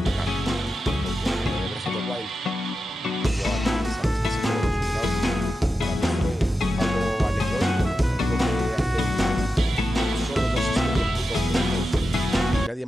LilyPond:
<<
  \new Staff \with { instrumentName = "Trumpet" } { \time 4/4 \key a \major \tempo 4 = 152 r1 | r1 | r4 e'8 fis'8 a'4 gis'4~ | gis'2 r2 |
r4 cis''4. cis''8 fis''8 e''8 | b'8 fis'4. fis'2 | r2 e''8 cis''8 e''8 e''8 | r2. fis'8 cis''8 | }
  \new Staff \with { instrumentName = "Clean electric guitar" } { \time 4/4 \key a \major r8 <fis a cis' gis'>8 r4 <fis a cis' gis'>8 r4 <fis a cis' gis'>8 | r8 <fis b d' fis'>8 r4 <fis b d' fis'>8 r4 <fis b d' fis'>8 | r8 <a b e' a'>8 <a b e' a'>8 r4 <a b e' a'>8 <a b e' a'>8 r8 | r8 <fis b e' gis'>8 <fis b e' gis'>8 r4 <fis b e' gis'>8 <fis b e' gis'>8 r8 |
r8 <fis a cis' gis'>8 <fis a cis' gis'>8 r4 <fis a cis' gis'>8 <fis a cis' gis'>8 r8 | r8 <fis b d' fis'>8 <fis b d' fis'>8 r4 <fis b d' fis'>8 <fis b d' fis'>8 r8 | r8 <a b e' a'>8 <a b e' a'>8 r4 <a b e' a'>8 <a b e' a'>8 r8 | r8 <fis b e' gis'>8 <fis b e' gis'>8 r4 <fis b e' gis'>8 <fis b e' gis'>8 r8 | }
  \new Staff \with { instrumentName = "Distorted electric guitar" } { \time 4/4 \key a \major <fis a cis' a'>4. <fis a cis' a'>2~ <fis a cis' a'>8 | <fis b d' fis'>4. <fis b d' fis'>2~ <fis b d' fis'>8 | r1 | r1 |
r1 | r1 | <e b e'>8 <e b>8 <e b e'>8 <e b>8 <e b>8 <e b e'>8 <e b>8 <e b e'>8 | <e b e'>8 <e b>8 <e b e'>8 <e b>8 <e b>8 <e b e'>8 <e b>8 <e b>8 | }
  \new Staff \with { instrumentName = "Fretless electric bass" } { \clef bass \time 4/4 \key a \major fis,,2 cis,8 fis,,4 a,,8 | r1 | a,,8 a,,4. a,,4 a,8 e,,8~ | e,,8 e,,4. e,,4 e,4 |
fis,,8 fis,,4. fis,,4 fis,4 | b,,8 b,,4. b,,4 fis,,8 gis,,8 | a,,8 a,,4. a,,4 b,,8 e,,8~ | e,,8 e,,4. e,,4 e,,4 | }
  \new DrumStaff \with { instrumentName = "Drums" } \drummode { \time 4/4 <hho bd>8 hho8 <hho sn>8 hho8 <hho bd>8 hho8 <hho sn>8 <hho bd>8 | r4 r4 r4 r4 | <cymc bd>8 hho8 <hho sn>8 hho8 <hho bd>8 hho8 <hho sn>8 <hho bd>8 | hho8 hho8 <hho sn>8 hho8 <hho bd>8 hho8 <hho sn>8 <hho bd>8 |
<hho bd>8 hho8 <hho sn>8 hho8 <hho bd>8 hho8 <hho sn>8 <hho bd>8 | <hho bd>8 hho8 <hho sn>8 hho8 <hho bd>8 hho8 <hho sn>8 hho8 | <hho bd>8 hho8 <hho sn>8 <hho sn>8 <hho bd>8 hho8 <hho sn>8 <hho bd>8 | hho8 hho8 <hho sn>8 hho8 <hho bd>8 hho8 <hho sn>8 <hho bd>8 | }
>>